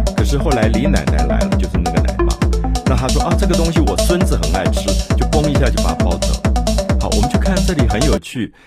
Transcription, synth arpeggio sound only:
0.07 0.10 G3 loud
0.18 0.23 G3 medium
0.40 0.48 A3 medium
0.52 0.56 B3 loud
0.63 0.68 A3 loud
0.74 0.77 G3 loud
0.85 0.90 G3 loud
1.07 1.15 A3 medium
1.19 1.24 B3 loud
1.30 1.35 A3 loud
1.41 1.44 G3 loud
1.52 1.57 G3 loud
1.75 1.82 A3 medium
1.86 1.91 B3 loud
1.97 2.02 A3 medium
2.08 2.11 G3 medium
2.19 2.22 F4 loud
2.42 2.45 A3 medium
2.53 2.58 A4 medium
2.64 2.67 C4 medium
2.75 2.78 B3 medium
2.86 2.91 G3 loud
3.09 3.16 A3 medium
3.20 3.25 B3 loud
3.31 3.36 A3 loud
3.43 3.45 G3 loud
3.54 3.59 G3 loud
3.76 3.83 A3 medium
3.87 3.92 B3 loud
3.98 4.03 A3 loud
4.10 4.13 G3 loud
4.21 4.26 G3 loud
4.43 4.51 A3 medium
4.54 4.59 B3 loud
4.66 4.70 A3 loud
4.77 4.80 G3 loud
4.88 4.93 G3 loud
5.10 5.18 A3 medium
5.22 5.26 B3 loud
5.33 5.38 A3 loud
5.44 5.47 G3 loud
5.55 5.60 G3 loud
5.77 5.85 A3 medium
5.89 5.94 B3 loud
6.00 6.05 A3 loud
6.11 6.14 G3 loud
6.22 6.27 G3 loud
6.45 6.52 A3 medium
6.56 6.61 B3 loud
6.67 6.72 A3 loud
6.78 6.81 G3 loud
6.89 6.94 G3 loud
7.12 7.19 A3 medium
7.23 7.28 B3 loud
7.34 7.39 A3 loud
7.46 7.48 G3 loud
7.57 7.62 G3 loud
7.79 7.86 A3 medium
7.90 7.95 B3 loud
8.01 8.06 A3 loud
8.13 8.16 G3 loud

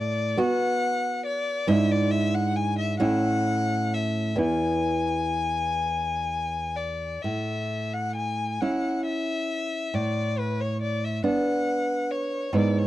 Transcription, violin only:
0.00 0.41 D5 medium
0.39 1.25 F#5 medium
1.26 1.70 D5 medium
1.68 1.93 E5 medium
1.91 2.13 D5 medium
2.11 2.36 E5 medium
2.35 2.58 F#5 medium
2.56 2.78 G#5 medium
2.78 2.98 E5 medium
2.99 3.95 F#5 medium
3.94 4.40 E5 medium
4.41 6.78 G#5 medium
6.76 7.24 D5 medium
7.22 7.95 E5 medium
7.93 8.15 F#5 medium
8.16 8.63 G#5 medium
8.61 9.05 F#5 medium
9.05 9.96 E5 medium
9.95 10.40 D5 medium
10.39 10.62 B4 medium
10.61 10.81 C#5 medium
10.82 11.06 D5 medium
11.05 11.24 E5 medium
11.25 12.13 F#5 medium
12.11 12.57 C#5 medium
12.55 12.80 D5 medium
12.78 12.87 C#5 medium

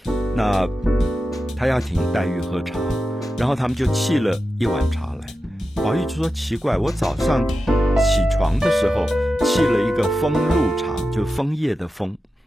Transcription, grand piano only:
0.07 0.78 B3 soft
0.07 0.79 D4 soft
0.07 0.79 F#4 soft
0.07 0.79 A4 soft
0.86 1.45 B3 soft
0.86 1.46 D4 soft
0.86 1.46 F#4 soft
0.86 1.46 A4 medium
1.96 2.69 C4 soft
1.96 2.69 D#4 soft
1.96 2.69 G4 soft
1.96 2.69 A4 soft
2.74 3.35 C4 soft
2.74 3.35 D#4 soft
2.74 3.35 G4 soft
2.74 3.35 A4 medium
3.86 4.14 C4 soft
3.86 4.14 D#4 soft
3.86 4.15 G4 soft
3.86 4.15 A#4 soft
4.66 4.80 C4 medium
4.66 4.80 D#4 soft
4.66 4.80 G4 medium
4.66 4.80 A#4 medium
5.77 6.05 C4 soft
5.77 6.05 E4 soft
5.77 6.05 G4 soft
5.77 6.05 A4 medium
7.20 7.47 C4 medium
7.20 7.47 E4 medium
7.20 7.48 G4 soft
7.20 7.47 C5 medium
7.67 7.95 B3 medium
7.67 7.95 D4 medium
7.67 7.95 F4 medium
7.67 7.95 A4 medium
7.96 8.41 E5 medium
8.62 9.09 B4 medium
8.62 9.05 D5 medium
9.11 9.54 B4 medium
9.40 9.54 B3 medium
9.40 9.55 D4 medium
9.40 9.55 F4 medium
9.40 9.55 A4 medium
9.57 10.33 F4 medium
9.57 10.00 B4 medium
10.04 10.34 A4 medium
10.35 10.49 B3 medium
10.35 10.49 D4 medium
10.35 10.49 F4 medium
10.35 10.48 A4 medium
10.50 11.38 F4 medium
10.50 11.36 A4 medium

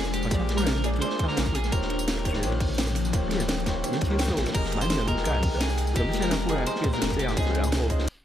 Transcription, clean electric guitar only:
0.06 0.13 G#4 medium
0.13 0.59 G4 loud
0.57 0.85 A#4 loud
0.84 0.89 G#4 medium
1.01 1.28 C5 loud
1.28 1.56 A#4 medium
1.55 1.73 G#4 medium
1.72 2.39 A#4 medium
4.55 4.81 A#4 loud
4.82 5.08 C5 loud
5.08 5.62 A#4 loud
5.61 5.96 G#4 loud
5.96 6.23 G4 loud
6.23 6.47 A#4 loud
6.50 6.67 G#4 medium
6.67 6.93 C5 loud
6.93 7.20 A#4 loud
7.20 7.37 G4 medium
7.37 8.04 G#4 medium

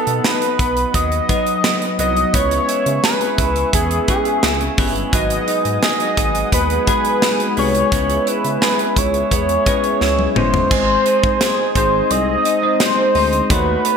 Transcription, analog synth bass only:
0.07 0.20 B2 medium
0.59 0.85 B1 medium
0.94 1.20 D#2 medium
1.99 2.25 C2 medium
2.34 2.60 C#2 loud
2.86 2.99 C#3 medium
3.38 3.65 C#2 medium
3.73 3.99 E2 medium
4.43 4.69 C#2 loud
4.78 5.04 G1 loud
5.13 5.39 G#1 loud
5.65 5.78 G#2 medium
6.17 6.44 G#1 medium
6.52 6.79 D#2 medium
7.57 7.83 C2 medium
7.92 8.18 C#2 loud
8.44 8.58 C#3 medium
8.96 9.23 C#2 medium
9.31 9.58 E2 medium
10.01 10.27 C#2 medium
10.36 10.62 G1 medium
10.71 10.97 G#1 loud
11.23 11.37 G#2 medium
11.76 12.02 G#1 medium
12.11 12.37 C2 medium
13.15 13.41 D2 medium
13.50 13.76 D#2 loud

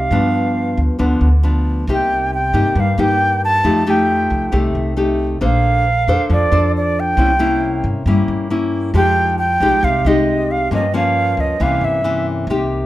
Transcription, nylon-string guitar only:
0.11 0.98 G2 medium
0.11 0.96 F3 medium
0.11 0.97 B3 medium
0.11 0.97 D4 medium
0.99 1.85 D3 medium
0.99 1.28 F3 medium
0.99 1.28 B3 medium
0.99 1.28 D4 medium
1.43 1.84 F3 medium
1.43 1.85 B3 medium
1.43 1.85 D4 medium
1.89 2.74 C3 medium
1.89 2.32 A#3 medium
1.89 2.33 D#4 medium
1.89 2.33 G4 medium
2.54 2.95 A#3 medium
2.54 2.95 D#4 medium
2.54 2.95 G4 medium
2.77 3.62 G2 medium
2.98 3.62 A#3 medium
2.98 3.63 D#4 medium
2.98 3.63 G4 medium
3.64 4.50 F3 medium
3.64 3.83 A3 medium
3.64 3.83 D#4 medium
3.64 3.83 G4 medium
3.87 4.49 A3 medium
3.87 4.49 D#4 medium
3.87 4.49 G4 medium
4.52 5.38 C3 medium
4.52 4.93 A3 medium
4.52 4.93 D#4 medium
4.52 4.93 G4 medium
4.97 5.37 A3 medium
4.97 5.38 D#4 medium
4.97 5.38 G4 medium
5.41 6.27 A#3 medium
5.41 5.85 D4 medium
5.41 5.85 A4 medium
5.41 5.85 C5 medium
6.08 6.48 D4 medium
6.08 6.48 A4 medium
6.08 6.49 C5 medium
6.30 7.16 F3 medium
6.52 7.16 D4 medium
6.52 7.16 A4 medium
6.52 7.16 C5 medium
7.18 8.04 C3 medium
7.18 7.30 A#3 soft
7.18 7.31 C#4 medium
7.18 7.31 E4 medium
7.39 8.02 A#3 medium
7.39 8.02 C#4 medium
7.39 8.02 E4 medium
8.07 8.93 G3 medium
8.07 8.47 A#3 soft
8.07 8.47 C#4 medium
8.07 8.47 E4 medium
8.50 8.91 A#3 medium
8.50 8.91 C#4 medium
8.50 8.91 E4 medium
8.94 9.80 F3 medium
8.94 9.38 G#3 medium
8.94 9.38 D#4 medium
8.94 9.39 G4 medium
9.61 10.02 G#3 medium
9.61 10.02 D#4 medium
9.61 10.02 G4 medium
9.84 10.69 C3 medium
10.06 10.70 G#3 medium
10.06 10.70 D#4 medium
10.06 10.70 G4 medium
10.71 11.57 G2 medium
10.71 10.84 F3 soft
10.71 10.84 A#3 soft
10.71 10.85 C#4 medium
10.94 11.56 F3 medium
10.94 11.56 A#3 medium
10.94 11.57 C#4 medium
11.60 12.46 C3 soft
11.60 12.00 E3 medium
11.60 12.01 A#3 medium
11.60 12.01 C#4 medium
12.04 12.45 E3 medium
12.04 12.45 A#3 medium
12.04 12.45 C#4 medium
12.50 12.85 C3 medium
12.50 12.85 A#3 soft
12.50 12.85 D#4 medium
12.50 12.85 G4 medium

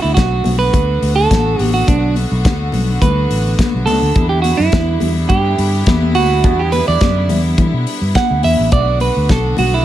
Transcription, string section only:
0.00 8.69 D3 medium
0.00 4.12 A3 medium
0.00 4.12 B3 medium
0.00 4.12 F#4 medium
4.15 8.68 G3 medium
4.15 8.68 B3 medium
4.15 8.68 E4 medium
8.73 9.85 D3 medium
8.73 9.85 A3 medium
8.73 9.85 B3 medium
8.73 9.85 F#4 medium

